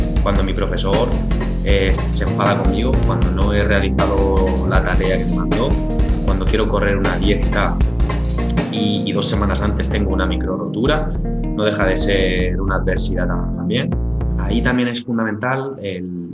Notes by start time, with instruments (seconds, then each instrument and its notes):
Already playing: 808-style bass D#1, tine electric piano D#3 F3 A#3 D#4 D#5
0.16 808-style bass F1, tine electric piano F2, kick, closed hi-hat
0.35 808-style bass F1, tine electric piano C3, kick, closed hi-hat
0.55 tine electric piano F3, closed hi-hat
0.74 tine electric piano A3, open hi-hat
0.93 tine electric piano C4, snare, hi-hat pedal
1.12 808-style bass F1, tine electric piano A3, kick, closed hi-hat
1.31 808-style bass F1, tine electric piano F3, kick, cross-stick, closed hi-hat
1.41 cross-stick
1.50 tine electric piano C3, open hi-hat
1.69 808-style bass A#1, tine electric piano A#2, kick, closed hi-hat
1.88 808-style bass A#1, tine electric piano D3, kick, closed hi-hat
1.98 cross-stick
2.08 tine electric piano F3, closed hi-hat
2.12 closed hi-hat
2.17 closed hi-hat
2.22 closed hi-hat
2.27 808-style bass A#2, tine electric piano A#3, cross-stick, closed hi-hat
2.36 closed hi-hat
2.46 tine electric piano C4, snare
2.65 808-style bass A#1, tine electric piano A#3, kick, closed hi-hat
2.84 tine electric piano F3, closed hi-hat
2.93 808-style bass A#2, kick
3.03 tine electric piano D3, kick, closed hi-hat
3.22 808-style bass C2, tine electric piano C3, kick, closed hi-hat
3.41 808-style bass C2, tine electric piano D#3, kick, closed hi-hat
3.60 tine electric piano G3, closed hi-hat
3.79 tine electric piano C4, closed hi-hat
3.99 tine electric piano D#4, snare
4.18 808-style bass C2, tine electric piano C4, kick, closed hi-hat
4.37 808-style bass C2, tine electric piano G3, kick, cross-stick, closed hi-hat
4.46 cross-stick
4.56 tine electric piano D#3, closed hi-hat
4.65 808-style bass C3
4.75 808-style bass D#1, tine electric piano D#3, kick, closed hi-hat
4.94 808-style bass D#1, tine electric piano F3, kick, closed hi-hat
5.04 cross-stick
5.13 tine electric piano A#3, closed hi-hat
5.18 closed hi-hat
5.23 closed hi-hat
5.28 closed hi-hat
5.32 tine electric piano D#4, closed hi-hat
5.51 tine electric piano D#5, snare
5.70 808-style bass D#1, tine electric piano D#4, kick, closed hi-hat
5.89 tine electric piano A#3, closed hi-hat
5.99 808-style bass D#1, kick
6.09 tine electric piano F3, kick, open hi-hat
6.28 808-style bass F1, tine electric piano F2, kick, closed hi-hat
6.47 808-style bass F1, tine electric piano C3, kick, closed hi-hat
6.66 tine electric piano F3, closed hi-hat
6.85 tine electric piano A3, closed hi-hat
7.04 tine electric piano C4, snare
7.23 808-style bass F1, tine electric piano A3, kick, closed hi-hat
7.43 808-style bass F1, tine electric piano F3, kick, closed hi-hat
7.52 cross-stick
7.61 tine electric piano C3, closed hi-hat
7.81 808-style bass A#1, tine electric piano A#2, kick, closed hi-hat
8.00 808-style bass A#1, tine electric piano D3, kick, closed hi-hat
8.09 cross-stick
8.19 tine electric piano F3, closed hi-hat
8.24 closed hi-hat
8.28 closed hi-hat
8.33 closed hi-hat
8.38 tine electric piano A#3, cross-stick, closed hi-hat
8.48 closed hi-hat
8.57 tine electric piano C4, snare
8.76 tine electric piano A#3, closed hi-hat
8.95 tine electric piano F3, closed hi-hat
9.14 tine electric piano D3, open hi-hat
9.34 808-style bass C2, tine electric piano C3
9.53 tine electric piano D#3
9.62 808-style bass C2
9.72 tine electric piano G3
9.91 808-style bass C2, tine electric piano C4
10.10 tine electric piano D#4
10.29 tine electric piano C4
10.48 tine electric piano G3
10.67 tine electric piano D#3
10.86 808-style bass D#1, tine electric piano D#3
11.06 tine electric piano F3
11.15 808-style bass D#1
11.25 tine electric piano A#3
11.44 tine electric piano D#4
11.63 tine electric piano D#5
11.82 808-style bass D#1, tine electric piano D#4
12.01 808-style bass D#1, tine electric piano A#3
12.20 808-style bass D#1, tine electric piano F3
12.39 808-style bass F1, tine electric piano F2
12.58 tine electric piano C3
12.68 808-style bass F1
12.77 tine electric piano F3
12.97 808-style bass F1, tine electric piano A3
13.16 tine electric piano C4
13.35 tine electric piano A3
13.54 tine electric piano F3
13.73 tine electric piano C3
13.92 808-style bass A#1, tine electric piano A#2
14.12 tine electric piano D3
14.21 808-style bass A#1
14.31 tine electric piano F3
14.40 808-style bass A1
14.50 tine electric piano A#3
14.69 tine electric piano C4